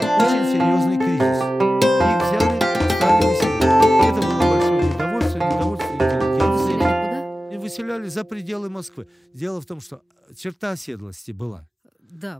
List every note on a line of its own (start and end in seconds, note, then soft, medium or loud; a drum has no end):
0.00 0.59 F3 medium
0.00 0.19 D4 medium
0.00 0.41 G4 medium
0.00 1.18 C5 medium
0.00 0.90 D5 medium
0.19 1.36 C4 medium
0.19 1.71 F4 medium
0.60 0.85 F3 medium
1.00 2.32 A4 medium
1.20 2.05 C3 medium
1.41 2.82 G4 medium
1.60 2.05 G3 medium
1.82 2.40 C5 loud
2.00 3.00 F3 medium
2.00 djembe slap soft
2.00 djembe bass medium
2.10 djembe tone soft
2.20 3.32 D5 medium
2.20 djembe slap medium
2.40 2.46 A4 medium
2.40 3.60 C5 medium
2.40 djembe slap soft
2.40 djembe tone medium
2.40 djembe bass medium
2.50 djembe slap soft
2.61 4.12 F4 medium
2.61 2.74 G4 loud
2.75 2.87 G4 medium
2.80 djembe slap medium
2.80 djembe tone medium
2.80 djembe bass medium
2.90 3.02 G4 medium
3.00 3.25 F3 medium
3.00 3.21 A4 medium
3.00 djembe slap soft
3.09 djembe slap soft
3.09 djembe tone soft
3.20 3.41 C5 loud
3.20 djembe bass medium
3.40 3.60 G4 medium
3.40 4.73 A4 medium
3.40 djembe slap medium
3.50 djembe tone medium
3.60 4.45 C3 medium
3.60 3.81 A4 medium
3.60 djembe bass medium
3.71 djembe slap medium
3.80 5.22 G4 medium
3.80 4.02 A4 medium
3.80 djembe tone medium
3.99 4.45 G3 medium
3.99 4.08 G4 medium
3.99 djembe slap medium
3.99 djembe bass medium
4.21 4.42 G4 medium
4.21 djembe tone medium
4.30 djembe slap medium
4.40 5.39 F3 medium
4.40 4.83 F4 medium
4.40 djembe bass medium
4.51 djembe tone medium
4.60 5.70 D5 medium
4.60 djembe slap medium
4.79 5.98 C5 medium
4.79 djembe tone medium
4.79 djembe bass medium
4.91 djembe slap medium
4.99 6.51 F4 medium
4.99 djembe slap soft
5.21 djembe slap medium
5.21 djembe tone medium
5.21 djembe bass medium
5.40 5.65 F3 medium
5.51 djembe slap soft
5.51 djembe tone soft
5.61 djembe bass medium
5.79 7.11 A4 medium
5.79 djembe slap medium
5.90 djembe tone soft
6.00 6.85 C3 medium
6.00 djembe slap soft
6.00 djembe bass medium
6.10 djembe slap soft
6.20 7.62 G4 medium
6.20 djembe tone medium
6.40 6.85 G3 medium
6.40 djembe slap medium
6.40 djembe bass medium
6.60 djembe tone medium
6.70 djembe slap soft
6.80 10.54 F3 medium
6.80 djembe bass medium
6.85 10.58 F4 medium
6.85 10.61 F5 medium